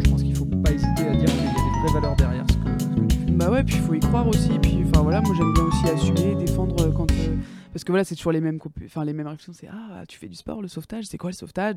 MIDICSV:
0, 0, Header, 1, 4, 480
1, 0, Start_track
1, 0, Tempo, 612245
1, 37, Time_signature, 4, 2, 24, 8
1, 7683, End_track
2, 0, Start_track
2, 0, Title_t, "Tine electric piano"
2, 0, Program_c, 0, 4
2, 0, Note_on_c, 0, 49, 87
2, 0, Note_on_c, 0, 52, 79
2, 0, Note_on_c, 0, 56, 78
2, 0, Note_on_c, 0, 61, 91
2, 398, Note_off_c, 0, 49, 0
2, 400, Note_off_c, 0, 56, 0
2, 401, Note_off_c, 0, 52, 0
2, 404, Note_off_c, 0, 61, 0
2, 517, Note_on_c, 0, 49, 79
2, 520, Note_on_c, 0, 52, 72
2, 527, Note_on_c, 0, 56, 67
2, 531, Note_on_c, 0, 61, 84
2, 656, Note_on_c, 0, 80, 85
2, 723, Note_off_c, 0, 49, 0
2, 725, Note_off_c, 0, 52, 0
2, 729, Note_off_c, 0, 56, 0
2, 730, Note_off_c, 0, 61, 0
2, 756, Note_on_c, 0, 76, 85
2, 760, Note_off_c, 0, 80, 0
2, 761, Note_on_c, 0, 49, 77
2, 762, Note_on_c, 0, 64, 69
2, 767, Note_on_c, 0, 56, 73
2, 772, Note_on_c, 0, 58, 80
2, 880, Note_off_c, 0, 76, 0
2, 892, Note_on_c, 0, 73, 80
2, 998, Note_off_c, 0, 73, 0
2, 1003, Note_on_c, 0, 71, 72
2, 1078, Note_off_c, 0, 71, 0
2, 1087, Note_on_c, 0, 76, 80
2, 1149, Note_on_c, 0, 80, 84
2, 1160, Note_off_c, 0, 76, 0
2, 1225, Note_on_c, 0, 83, 115
2, 1231, Note_off_c, 0, 80, 0
2, 1354, Note_off_c, 0, 83, 0
2, 1362, Note_on_c, 0, 82, 94
2, 1468, Note_on_c, 0, 83, 96
2, 1473, Note_off_c, 0, 82, 0
2, 1581, Note_off_c, 0, 49, 0
2, 1582, Note_off_c, 0, 64, 0
2, 1584, Note_off_c, 0, 56, 0
2, 1587, Note_off_c, 0, 58, 0
2, 1596, Note_off_c, 0, 83, 0
2, 1596, Note_on_c, 0, 76, 94
2, 1666, Note_off_c, 0, 76, 0
2, 1707, Note_on_c, 0, 49, 70
2, 1712, Note_on_c, 0, 52, 67
2, 1719, Note_on_c, 0, 56, 66
2, 1724, Note_on_c, 0, 59, 75
2, 1953, Note_off_c, 0, 49, 0
2, 1955, Note_off_c, 0, 52, 0
2, 1959, Note_off_c, 0, 56, 0
2, 1961, Note_off_c, 0, 59, 0
2, 2082, Note_on_c, 0, 50, 86
2, 2087, Note_on_c, 0, 52, 85
2, 2089, Note_on_c, 0, 55, 82
2, 2091, Note_on_c, 0, 59, 104
2, 2797, Note_off_c, 0, 50, 0
2, 2800, Note_off_c, 0, 52, 0
2, 2801, Note_off_c, 0, 55, 0
2, 2802, Note_off_c, 0, 59, 0
2, 2914, Note_on_c, 0, 50, 84
2, 2919, Note_on_c, 0, 52, 81
2, 2925, Note_on_c, 0, 55, 83
2, 2929, Note_on_c, 0, 59, 101
2, 3122, Note_off_c, 0, 50, 0
2, 3125, Note_off_c, 0, 52, 0
2, 3128, Note_off_c, 0, 55, 0
2, 3130, Note_off_c, 0, 59, 0
2, 3155, Note_on_c, 0, 50, 93
2, 3163, Note_on_c, 0, 52, 86
2, 3167, Note_on_c, 0, 55, 88
2, 3170, Note_on_c, 0, 59, 107
2, 3363, Note_off_c, 0, 50, 0
2, 3367, Note_off_c, 0, 52, 0
2, 3369, Note_off_c, 0, 55, 0
2, 3371, Note_off_c, 0, 59, 0
2, 3398, Note_on_c, 0, 50, 78
2, 3401, Note_on_c, 0, 52, 74
2, 3409, Note_on_c, 0, 55, 72
2, 3409, Note_on_c, 0, 59, 90
2, 3506, Note_off_c, 0, 50, 0
2, 3508, Note_off_c, 0, 52, 0
2, 3511, Note_off_c, 0, 55, 0
2, 3512, Note_off_c, 0, 59, 0
2, 3522, Note_on_c, 0, 50, 89
2, 3527, Note_on_c, 0, 52, 85
2, 3532, Note_on_c, 0, 55, 89
2, 3533, Note_on_c, 0, 61, 98
2, 4013, Note_on_c, 0, 79, 90
2, 4113, Note_on_c, 0, 83, 89
2, 4119, Note_off_c, 0, 79, 0
2, 4238, Note_off_c, 0, 50, 0
2, 4239, Note_off_c, 0, 83, 0
2, 4240, Note_off_c, 0, 52, 0
2, 4243, Note_off_c, 0, 55, 0
2, 4243, Note_off_c, 0, 61, 0
2, 4245, Note_on_c, 0, 86, 101
2, 4346, Note_on_c, 0, 50, 80
2, 4355, Note_off_c, 0, 86, 0
2, 4355, Note_on_c, 0, 52, 73
2, 4357, Note_on_c, 0, 55, 77
2, 4357, Note_on_c, 0, 85, 93
2, 4361, Note_on_c, 0, 59, 84
2, 4480, Note_on_c, 0, 81, 87
2, 4481, Note_off_c, 0, 85, 0
2, 4558, Note_off_c, 0, 50, 0
2, 4563, Note_off_c, 0, 52, 0
2, 4564, Note_off_c, 0, 55, 0
2, 4566, Note_off_c, 0, 59, 0
2, 4577, Note_on_c, 0, 76, 95
2, 4586, Note_on_c, 0, 50, 78
2, 4590, Note_on_c, 0, 52, 73
2, 4592, Note_off_c, 0, 81, 0
2, 4595, Note_on_c, 0, 67, 75
2, 4596, Note_on_c, 0, 61, 87
2, 4711, Note_off_c, 0, 76, 0
2, 4717, Note_on_c, 0, 71, 76
2, 4828, Note_on_c, 0, 73, 86
2, 4831, Note_off_c, 0, 71, 0
2, 5414, Note_off_c, 0, 50, 0
2, 5415, Note_off_c, 0, 52, 0
2, 5418, Note_off_c, 0, 67, 0
2, 5419, Note_off_c, 0, 61, 0
2, 5560, Note_on_c, 0, 54, 73
2, 5561, Note_on_c, 0, 58, 72
2, 5562, Note_on_c, 0, 49, 83
2, 5563, Note_on_c, 0, 61, 90
2, 5648, Note_off_c, 0, 73, 0
2, 5782, Note_off_c, 0, 54, 0
2, 5783, Note_off_c, 0, 58, 0
2, 5784, Note_off_c, 0, 49, 0
2, 5784, Note_off_c, 0, 61, 0
2, 7683, End_track
3, 0, Start_track
3, 0, Title_t, "Fingered electric bass"
3, 0, Program_c, 1, 33
3, 37, Note_on_c, 1, 37, 90
3, 336, Note_off_c, 1, 37, 0
3, 409, Note_on_c, 1, 42, 81
3, 499, Note_off_c, 1, 42, 0
3, 647, Note_on_c, 1, 34, 78
3, 738, Note_off_c, 1, 34, 0
3, 889, Note_on_c, 1, 39, 82
3, 1174, Note_off_c, 1, 39, 0
3, 1240, Note_on_c, 1, 30, 87
3, 1434, Note_off_c, 1, 30, 0
3, 1478, Note_on_c, 1, 28, 102
3, 1673, Note_off_c, 1, 28, 0
3, 1714, Note_on_c, 1, 40, 87
3, 1819, Note_off_c, 1, 40, 0
3, 1953, Note_on_c, 1, 33, 104
3, 2150, Note_off_c, 1, 33, 0
3, 2327, Note_on_c, 1, 45, 90
3, 2419, Note_off_c, 1, 45, 0
3, 2569, Note_on_c, 1, 40, 89
3, 2763, Note_off_c, 1, 40, 0
3, 2806, Note_on_c, 1, 33, 83
3, 3001, Note_off_c, 1, 33, 0
3, 3159, Note_on_c, 1, 37, 91
3, 3354, Note_off_c, 1, 37, 0
3, 3396, Note_on_c, 1, 33, 98
3, 3500, Note_off_c, 1, 33, 0
3, 3632, Note_on_c, 1, 33, 96
3, 3830, Note_off_c, 1, 33, 0
3, 3872, Note_on_c, 1, 40, 97
3, 4173, Note_off_c, 1, 40, 0
3, 4242, Note_on_c, 1, 45, 86
3, 4335, Note_off_c, 1, 45, 0
3, 4489, Note_on_c, 1, 37, 82
3, 4579, Note_off_c, 1, 37, 0
3, 4725, Note_on_c, 1, 42, 80
3, 5013, Note_off_c, 1, 42, 0
3, 5078, Note_on_c, 1, 33, 95
3, 5273, Note_off_c, 1, 33, 0
3, 5312, Note_on_c, 1, 31, 102
3, 5510, Note_off_c, 1, 31, 0
3, 5558, Note_on_c, 1, 30, 101
3, 5781, Note_off_c, 1, 30, 0
3, 7683, End_track
4, 0, Start_track
4, 0, Title_t, "Drums"
4, 37, Note_on_c, 9, 42, 76
4, 38, Note_on_c, 9, 36, 104
4, 116, Note_off_c, 9, 36, 0
4, 116, Note_off_c, 9, 42, 0
4, 275, Note_on_c, 9, 42, 54
4, 353, Note_off_c, 9, 42, 0
4, 517, Note_on_c, 9, 42, 76
4, 518, Note_on_c, 9, 36, 75
4, 596, Note_off_c, 9, 36, 0
4, 596, Note_off_c, 9, 42, 0
4, 760, Note_on_c, 9, 42, 62
4, 838, Note_off_c, 9, 42, 0
4, 995, Note_on_c, 9, 42, 77
4, 1002, Note_on_c, 9, 38, 105
4, 1074, Note_off_c, 9, 42, 0
4, 1081, Note_off_c, 9, 38, 0
4, 1237, Note_on_c, 9, 42, 58
4, 1315, Note_off_c, 9, 42, 0
4, 1472, Note_on_c, 9, 42, 82
4, 1550, Note_off_c, 9, 42, 0
4, 1711, Note_on_c, 9, 42, 59
4, 1715, Note_on_c, 9, 36, 85
4, 1790, Note_off_c, 9, 42, 0
4, 1793, Note_off_c, 9, 36, 0
4, 1950, Note_on_c, 9, 42, 80
4, 1954, Note_on_c, 9, 36, 101
4, 2029, Note_off_c, 9, 42, 0
4, 2032, Note_off_c, 9, 36, 0
4, 2192, Note_on_c, 9, 42, 60
4, 2270, Note_off_c, 9, 42, 0
4, 2430, Note_on_c, 9, 42, 87
4, 2433, Note_on_c, 9, 36, 77
4, 2508, Note_off_c, 9, 42, 0
4, 2512, Note_off_c, 9, 36, 0
4, 2670, Note_on_c, 9, 42, 67
4, 2749, Note_off_c, 9, 42, 0
4, 2909, Note_on_c, 9, 42, 82
4, 2988, Note_off_c, 9, 42, 0
4, 3150, Note_on_c, 9, 42, 62
4, 3228, Note_off_c, 9, 42, 0
4, 3393, Note_on_c, 9, 42, 93
4, 3472, Note_off_c, 9, 42, 0
4, 3634, Note_on_c, 9, 36, 83
4, 3634, Note_on_c, 9, 42, 62
4, 3712, Note_off_c, 9, 36, 0
4, 3712, Note_off_c, 9, 42, 0
4, 3874, Note_on_c, 9, 36, 103
4, 3874, Note_on_c, 9, 42, 78
4, 3953, Note_off_c, 9, 36, 0
4, 3953, Note_off_c, 9, 42, 0
4, 4119, Note_on_c, 9, 42, 54
4, 4197, Note_off_c, 9, 42, 0
4, 4356, Note_on_c, 9, 36, 75
4, 4356, Note_on_c, 9, 42, 84
4, 4434, Note_off_c, 9, 36, 0
4, 4435, Note_off_c, 9, 42, 0
4, 4596, Note_on_c, 9, 42, 63
4, 4674, Note_off_c, 9, 42, 0
4, 4836, Note_on_c, 9, 42, 74
4, 4914, Note_off_c, 9, 42, 0
4, 5073, Note_on_c, 9, 42, 59
4, 5151, Note_off_c, 9, 42, 0
4, 5317, Note_on_c, 9, 42, 82
4, 5395, Note_off_c, 9, 42, 0
4, 5555, Note_on_c, 9, 49, 86
4, 5557, Note_on_c, 9, 36, 104
4, 5634, Note_off_c, 9, 49, 0
4, 5636, Note_off_c, 9, 36, 0
4, 7683, End_track
0, 0, End_of_file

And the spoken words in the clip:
Je pense qu'il ne faut pas hésiter à dire qu'il y a des vraies valeurs derrière ce que, ce que tu fais. Bah ouais, puis il faut y croire aussi. Puis enfin voilà, moi j'aime bien aussi assumer, défendre quand. parce que voilà, c'est toujours les mêmes, enfin, les mêmes réactions. C'est Ah, tu fais du sport, le sauvetage, c'est quoi le sauvetage?